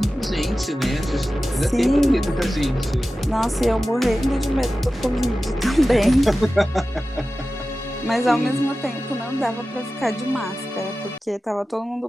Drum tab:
HH |x-x-x-x-x-x-x-o-|x-x-x-x-x-x-x-o-|x-x-x-x-x-x-x-o-|x-x-x-x-x-x-x-o-|
CP |--------x-------|--------x-------|--------x-------|--------x-------|
SD |--------o-------|--------o-------|--------o-------|-o------o-o-oo-o|
BD |o---------------|o------------oo-|o---------------|o------------oo-|

HH |----------------|----------------|----------------|
CP |----------------|----------------|----------------|
SD |----------------|----------------|----------------|
BD |----------------|----------------|----------------|